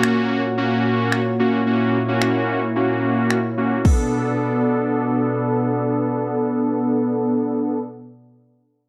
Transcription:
0, 0, Header, 1, 4, 480
1, 0, Start_track
1, 0, Key_signature, 2, "minor"
1, 0, Tempo, 545455
1, 1468, Time_signature, 4, 2, 24, 8
1, 7819, End_track
2, 0, Start_track
2, 0, Title_t, "Analog synth pad"
2, 0, Program_c, 0, 89
2, 0, Note_on_c, 0, 46, 72
2, 0, Note_on_c, 0, 58, 69
2, 0, Note_on_c, 0, 66, 69
2, 0, Note_on_c, 0, 73, 84
2, 1208, Note_off_c, 0, 66, 0
2, 1229, Note_on_c, 0, 64, 70
2, 3352, Note_off_c, 0, 58, 0
2, 3353, Note_off_c, 0, 46, 0
2, 3353, Note_off_c, 0, 73, 0
2, 3367, Note_off_c, 0, 64, 0
2, 3388, Note_on_c, 0, 47, 80
2, 3388, Note_on_c, 0, 59, 69
2, 3389, Note_on_c, 0, 69, 69
2, 3389, Note_on_c, 0, 74, 87
2, 6858, Note_off_c, 0, 47, 0
2, 6859, Note_off_c, 0, 59, 0
2, 6859, Note_off_c, 0, 69, 0
2, 6859, Note_off_c, 0, 74, 0
2, 7819, End_track
3, 0, Start_track
3, 0, Title_t, "Analog polysynth"
3, 0, Program_c, 1, 90
3, 0, Note_on_c, 1, 58, 94
3, 0, Note_on_c, 1, 61, 84
3, 0, Note_on_c, 1, 66, 104
3, 365, Note_off_c, 1, 58, 0
3, 366, Note_off_c, 1, 61, 0
3, 368, Note_off_c, 1, 66, 0
3, 506, Note_on_c, 1, 58, 89
3, 508, Note_on_c, 1, 61, 80
3, 510, Note_on_c, 1, 66, 99
3, 1054, Note_off_c, 1, 58, 0
3, 1055, Note_off_c, 1, 61, 0
3, 1056, Note_off_c, 1, 66, 0
3, 1226, Note_on_c, 1, 58, 86
3, 1228, Note_on_c, 1, 61, 80
3, 1230, Note_on_c, 1, 66, 97
3, 1411, Note_off_c, 1, 58, 0
3, 1413, Note_off_c, 1, 61, 0
3, 1414, Note_off_c, 1, 66, 0
3, 1466, Note_on_c, 1, 58, 84
3, 1468, Note_on_c, 1, 61, 77
3, 1470, Note_on_c, 1, 66, 93
3, 1740, Note_off_c, 1, 58, 0
3, 1741, Note_off_c, 1, 61, 0
3, 1742, Note_off_c, 1, 66, 0
3, 1833, Note_on_c, 1, 58, 91
3, 1835, Note_on_c, 1, 61, 85
3, 1838, Note_on_c, 1, 66, 104
3, 2285, Note_off_c, 1, 58, 0
3, 2286, Note_off_c, 1, 61, 0
3, 2288, Note_off_c, 1, 66, 0
3, 2426, Note_on_c, 1, 58, 92
3, 2428, Note_on_c, 1, 61, 79
3, 2431, Note_on_c, 1, 66, 100
3, 2974, Note_off_c, 1, 58, 0
3, 2975, Note_off_c, 1, 61, 0
3, 2976, Note_off_c, 1, 66, 0
3, 3146, Note_on_c, 1, 58, 88
3, 3148, Note_on_c, 1, 61, 80
3, 3150, Note_on_c, 1, 66, 94
3, 3332, Note_off_c, 1, 58, 0
3, 3333, Note_off_c, 1, 61, 0
3, 3334, Note_off_c, 1, 66, 0
3, 3388, Note_on_c, 1, 59, 79
3, 3388, Note_on_c, 1, 62, 74
3, 3388, Note_on_c, 1, 69, 91
3, 6858, Note_off_c, 1, 59, 0
3, 6858, Note_off_c, 1, 62, 0
3, 6858, Note_off_c, 1, 69, 0
3, 7819, End_track
4, 0, Start_track
4, 0, Title_t, "Drums"
4, 30, Note_on_c, 9, 26, 100
4, 118, Note_off_c, 9, 26, 0
4, 989, Note_on_c, 9, 26, 100
4, 1077, Note_off_c, 9, 26, 0
4, 1950, Note_on_c, 9, 26, 94
4, 2038, Note_off_c, 9, 26, 0
4, 2908, Note_on_c, 9, 26, 97
4, 2996, Note_off_c, 9, 26, 0
4, 3387, Note_on_c, 9, 36, 96
4, 3387, Note_on_c, 9, 49, 79
4, 3475, Note_off_c, 9, 36, 0
4, 3475, Note_off_c, 9, 49, 0
4, 7819, End_track
0, 0, End_of_file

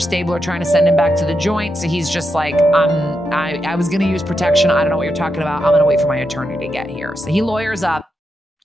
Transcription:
0, 0, Header, 1, 2, 480
1, 0, Start_track
1, 0, Tempo, 751880
1, 1613, Time_signature, 4, 2, 24, 8
1, 2580, Tempo, 795756
1, 4975, End_track
2, 0, Start_track
2, 0, Title_t, "Harp"
2, 0, Program_c, 0, 46
2, 0, Note_on_c, 0, 41, 46
2, 0, Note_on_c, 0, 57, 35
2, 0, Note_on_c, 0, 58, 34
2, 0, Note_on_c, 0, 69, 38
2, 0, Note_on_c, 0, 77, 66
2, 10, Note_on_c, 0, 67, 37
2, 164, Note_off_c, 0, 58, 0
2, 171, Note_on_c, 0, 58, 40
2, 335, Note_on_c, 0, 62, 37
2, 414, Note_on_c, 0, 74, 59
2, 497, Note_off_c, 0, 67, 0
2, 504, Note_on_c, 0, 67, 39
2, 658, Note_off_c, 0, 41, 0
2, 664, Note_on_c, 0, 41, 41
2, 667, Note_on_c, 0, 70, 53
2, 813, Note_off_c, 0, 58, 0
2, 821, Note_on_c, 0, 58, 39
2, 977, Note_off_c, 0, 67, 0
2, 984, Note_on_c, 0, 67, 44
2, 1135, Note_off_c, 0, 58, 0
2, 1142, Note_on_c, 0, 58, 40
2, 1283, Note_off_c, 0, 62, 0
2, 1291, Note_on_c, 0, 62, 44
2, 1362, Note_off_c, 0, 57, 0
2, 1446, Note_off_c, 0, 67, 0
2, 1454, Note_on_c, 0, 67, 38
2, 1597, Note_off_c, 0, 74, 0
2, 1605, Note_on_c, 0, 74, 70
2, 1608, Note_on_c, 0, 34, 55
2, 1630, Note_off_c, 0, 41, 0
2, 1630, Note_off_c, 0, 67, 0
2, 1766, Note_on_c, 0, 57, 44
2, 1839, Note_off_c, 0, 77, 0
2, 1846, Note_on_c, 0, 77, 73
2, 1849, Note_off_c, 0, 69, 0
2, 1926, Note_on_c, 0, 65, 43
2, 2068, Note_off_c, 0, 62, 0
2, 2076, Note_on_c, 0, 62, 50
2, 2247, Note_on_c, 0, 69, 45
2, 2395, Note_off_c, 0, 65, 0
2, 2402, Note_on_c, 0, 65, 43
2, 2566, Note_on_c, 0, 76, 69
2, 2571, Note_on_c, 0, 41, 43
2, 2723, Note_off_c, 0, 57, 0
2, 2730, Note_on_c, 0, 57, 41
2, 2795, Note_off_c, 0, 74, 0
2, 2802, Note_on_c, 0, 74, 64
2, 2870, Note_off_c, 0, 65, 0
2, 2877, Note_on_c, 0, 65, 43
2, 2972, Note_off_c, 0, 76, 0
2, 3034, Note_off_c, 0, 62, 0
2, 3041, Note_on_c, 0, 62, 40
2, 3125, Note_off_c, 0, 70, 0
2, 3194, Note_off_c, 0, 69, 0
2, 3202, Note_on_c, 0, 69, 42
2, 3350, Note_off_c, 0, 65, 0
2, 3358, Note_on_c, 0, 65, 34
2, 3512, Note_off_c, 0, 74, 0
2, 3518, Note_on_c, 0, 36, 41
2, 3521, Note_on_c, 0, 74, 62
2, 3547, Note_off_c, 0, 65, 0
2, 3549, Note_off_c, 0, 41, 0
2, 3551, Note_off_c, 0, 34, 0
2, 3551, Note_off_c, 0, 77, 0
2, 3574, Note_off_c, 0, 58, 0
2, 3678, Note_off_c, 0, 57, 0
2, 3685, Note_on_c, 0, 57, 32
2, 3857, Note_on_c, 0, 64, 35
2, 4001, Note_off_c, 0, 62, 0
2, 4007, Note_on_c, 0, 62, 36
2, 4010, Note_on_c, 0, 72, 42
2, 4169, Note_off_c, 0, 69, 0
2, 4176, Note_on_c, 0, 69, 34
2, 4324, Note_off_c, 0, 64, 0
2, 4332, Note_on_c, 0, 64, 32
2, 4500, Note_on_c, 0, 43, 33
2, 4647, Note_off_c, 0, 57, 0
2, 4655, Note_on_c, 0, 57, 31
2, 4799, Note_off_c, 0, 64, 0
2, 4806, Note_on_c, 0, 64, 30
2, 4959, Note_off_c, 0, 62, 0
2, 4975, Note_off_c, 0, 36, 0
2, 4975, Note_off_c, 0, 43, 0
2, 4975, Note_off_c, 0, 57, 0
2, 4975, Note_off_c, 0, 64, 0
2, 4975, Note_off_c, 0, 69, 0
2, 4975, Note_off_c, 0, 72, 0
2, 4975, Note_off_c, 0, 74, 0
2, 4975, End_track
0, 0, End_of_file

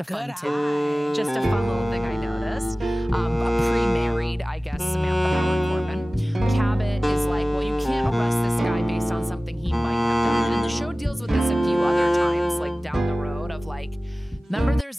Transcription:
0, 0, Header, 1, 5, 480
1, 0, Start_track
1, 0, Key_signature, -2, "minor"
1, 0, Tempo, 821918
1, 842, Time_signature, 4, 2, 24, 8
1, 8647, End_track
2, 0, Start_track
2, 0, Title_t, "Hollow-body jazz guitar"
2, 0, Program_c, 0, 26
2, 833, Note_on_c, 0, 55, 40
2, 840, Note_on_c, 0, 65, 43
2, 842, Note_on_c, 0, 69, 48
2, 1638, Note_on_c, 0, 58, 30
2, 1640, Note_off_c, 0, 65, 0
2, 1647, Note_on_c, 0, 65, 33
2, 1648, Note_off_c, 0, 69, 0
2, 1655, Note_on_c, 0, 69, 32
2, 2761, Note_off_c, 0, 55, 0
2, 2762, Note_off_c, 0, 58, 0
2, 2766, Note_off_c, 0, 65, 0
2, 2771, Note_off_c, 0, 69, 0
2, 3101, Note_on_c, 0, 51, 35
2, 3105, Note_on_c, 0, 58, 37
2, 3108, Note_on_c, 0, 61, 40
2, 3109, Note_on_c, 0, 66, 44
2, 3706, Note_off_c, 0, 51, 0
2, 3708, Note_on_c, 0, 54, 44
2, 3731, Note_off_c, 0, 58, 0
2, 3733, Note_off_c, 0, 61, 0
2, 3733, Note_off_c, 0, 66, 0
2, 3746, Note_on_c, 0, 58, 45
2, 3772, Note_on_c, 0, 60, 47
2, 4675, Note_off_c, 0, 54, 0
2, 4694, Note_off_c, 0, 58, 0
2, 4706, Note_off_c, 0, 60, 0
2, 5013, Note_on_c, 0, 53, 39
2, 5017, Note_on_c, 0, 57, 41
2, 5025, Note_on_c, 0, 62, 44
2, 5972, Note_off_c, 0, 53, 0
2, 5979, Note_on_c, 0, 53, 32
2, 5982, Note_off_c, 0, 57, 0
2, 5987, Note_off_c, 0, 62, 0
2, 5989, Note_on_c, 0, 57, 36
2, 5994, Note_on_c, 0, 62, 36
2, 6591, Note_on_c, 0, 50, 46
2, 6596, Note_off_c, 0, 57, 0
2, 6601, Note_off_c, 0, 53, 0
2, 6603, Note_on_c, 0, 57, 49
2, 6611, Note_off_c, 0, 62, 0
2, 6618, Note_on_c, 0, 60, 54
2, 6625, Note_on_c, 0, 65, 47
2, 7554, Note_off_c, 0, 50, 0
2, 7554, Note_off_c, 0, 57, 0
2, 7556, Note_off_c, 0, 60, 0
2, 7556, Note_on_c, 0, 55, 31
2, 7557, Note_off_c, 0, 65, 0
2, 7558, Note_on_c, 0, 59, 34
2, 7564, Note_on_c, 0, 65, 36
2, 7565, Note_on_c, 0, 68, 38
2, 8498, Note_off_c, 0, 55, 0
2, 8500, Note_on_c, 0, 51, 36
2, 8515, Note_off_c, 0, 59, 0
2, 8518, Note_on_c, 0, 58, 38
2, 8522, Note_off_c, 0, 65, 0
2, 8522, Note_off_c, 0, 68, 0
2, 8529, Note_on_c, 0, 62, 43
2, 8647, Note_off_c, 0, 51, 0
2, 8647, Note_off_c, 0, 58, 0
2, 8647, Note_off_c, 0, 62, 0
2, 8647, End_track
3, 0, Start_track
3, 0, Title_t, "Baritone saxophone"
3, 0, Program_c, 1, 67
3, 261, Note_on_c, 1, 50, 77
3, 747, Note_on_c, 1, 48, 68
3, 755, Note_off_c, 1, 50, 0
3, 898, Note_on_c, 1, 46, 70
3, 906, Note_off_c, 1, 48, 0
3, 1221, Note_on_c, 1, 45, 57
3, 1229, Note_off_c, 1, 46, 0
3, 1677, Note_off_c, 1, 45, 0
3, 1832, Note_on_c, 1, 46, 90
3, 2604, Note_off_c, 1, 46, 0
3, 2799, Note_on_c, 1, 54, 85
3, 3719, Note_off_c, 1, 54, 0
3, 4104, Note_on_c, 1, 50, 79
3, 4582, Note_on_c, 1, 48, 75
3, 4591, Note_off_c, 1, 50, 0
3, 4708, Note_off_c, 1, 48, 0
3, 4737, Note_on_c, 1, 46, 72
3, 5046, Note_on_c, 1, 45, 60
3, 5055, Note_off_c, 1, 46, 0
3, 5507, Note_off_c, 1, 45, 0
3, 5673, Note_on_c, 1, 46, 95
3, 6440, Note_off_c, 1, 46, 0
3, 6645, Note_on_c, 1, 53, 96
3, 7557, Note_off_c, 1, 53, 0
3, 8647, End_track
4, 0, Start_track
4, 0, Title_t, "Upright bass"
4, 0, Program_c, 2, 32
4, 843, Note_on_c, 2, 31, 58
4, 1781, Note_off_c, 2, 31, 0
4, 1804, Note_on_c, 2, 34, 61
4, 2742, Note_off_c, 2, 34, 0
4, 2761, Note_on_c, 2, 39, 67
4, 3549, Note_off_c, 2, 39, 0
4, 3581, Note_on_c, 2, 33, 57
4, 3718, Note_off_c, 2, 33, 0
4, 3736, Note_on_c, 2, 32, 58
4, 4665, Note_off_c, 2, 32, 0
4, 4694, Note_on_c, 2, 34, 63
4, 5623, Note_off_c, 2, 34, 0
4, 5639, Note_on_c, 2, 38, 56
4, 6423, Note_off_c, 2, 38, 0
4, 6451, Note_on_c, 2, 45, 52
4, 6590, Note_off_c, 2, 45, 0
4, 6598, Note_on_c, 2, 38, 58
4, 7534, Note_off_c, 2, 38, 0
4, 7553, Note_on_c, 2, 31, 56
4, 8342, Note_off_c, 2, 31, 0
4, 8517, Note_on_c, 2, 36, 59
4, 8647, Note_off_c, 2, 36, 0
4, 8647, End_track
5, 0, Start_track
5, 0, Title_t, "Muted upright bass strokes"
5, 8362, Note_on_c, 9, 29, 28
5, 8421, Note_off_c, 9, 29, 0
5, 8647, End_track
0, 0, End_of_file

